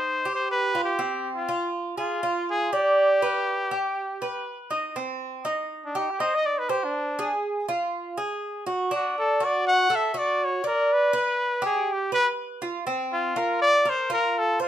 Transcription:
0.00 0.24 D#4 medium
0.00 0.34 C5 medium
0.25 0.73 G4 medium
0.35 0.49 C5 medium
0.51 0.81 B4 medium
0.75 0.99 F4 medium
0.84 1.30 G4 medium
0.99 1.47 C4 medium
1.35 1.70 F4 medium
1.49 1.97 F4 medium
1.97 2.45 F4 medium
1.97 2.22 G#4 medium
2.23 2.71 F4 medium
2.50 2.74 G#4 loud
2.73 4.46 G4 medium
2.73 3.21 D5 medium
3.22 3.70 B4 medium
3.71 4.20 G4 medium
4.22 4.70 B4 medium
4.71 4.95 D#4 medium
4.96 5.44 C4 medium
5.45 5.93 D#4 medium
5.85 5.99 D4 medium
5.95 6.12 D#4 medium
5.95 6.19 G4 medium
6.11 6.22 G4 medium
6.20 6.68 D#4 medium
6.20 6.36 C5 medium
6.35 6.47 D#5 medium
6.46 6.60 D5 medium
6.59 6.71 B4 medium
6.69 6.86 G4 medium
6.69 7.17 C5 medium
6.84 7.32 D4 medium
7.19 7.66 G#4 medium
7.68 8.16 F4 medium
8.17 8.65 G#4 medium
8.66 8.91 F#4 medium
8.91 9.39 D4 medium
8.91 9.16 F#4 medium
9.19 9.46 A4 medium
9.40 9.88 F#4 medium
9.44 9.67 D5 medium
9.68 9.97 F#5 loud
9.90 10.14 A4 medium
9.96 10.20 E5 medium
10.14 10.62 F#4 medium
10.18 10.46 D5 medium
10.44 10.66 C#5 medium
10.64 10.94 A#4 medium
10.64 11.12 D5 medium
10.93 11.65 B4 medium
11.13 11.61 B4 medium
11.62 12.10 G4 medium
11.62 11.94 G#4 medium
11.93 12.13 G4 medium
12.12 12.60 B4 medium
12.12 12.28 B4 loud
12.62 12.86 F4 medium
12.87 13.35 C4 medium
13.13 13.39 F4 medium
13.36 13.84 F4 medium
13.36 13.61 A#4 medium
13.62 13.91 D5 loud
13.85 14.09 A#4 medium
13.85 14.12 C5 medium
14.10 14.58 F4 medium
14.10 14.40 A#4 medium
14.39 14.61 A4 medium
14.60 14.68 F4 medium
14.60 14.68 C5 medium

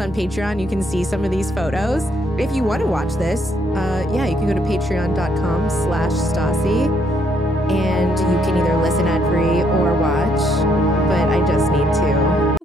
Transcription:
0.00 12.57 C#2 medium
0.00 12.57 G#2 medium
0.00 12.57 C#3 medium
0.00 0.40 D#3 medium
0.00 0.92 G#3 soft
0.00 12.57 G#3 medium
0.00 1.85 C#4 medium
0.00 12.57 D#4 medium
0.00 12.57 G#4 medium
0.40 1.80 D#3 medium
1.78 2.26 C#3 medium
2.24 2.73 D#3 medium
2.72 3.39 E3 medium
3.64 4.09 D#3 medium
4.10 5.05 C#3 medium
5.04 6.00 D#3 medium
5.98 7.37 E3 medium
7.83 8.76 F#3 medium
8.74 9.19 E3 medium
9.19 9.66 D#3 medium
9.64 10.59 C#3 medium
10.15 12.57 G#3 soft
10.58 11.50 D#3 medium
11.50 12.57 D#3 medium

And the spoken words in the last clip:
on Patreon, you can see some of these photos. If you want to watch this, uh, yeah, you can go to Patreon.com/slash Stassi, and you can either listen ad free or watch. But I just need to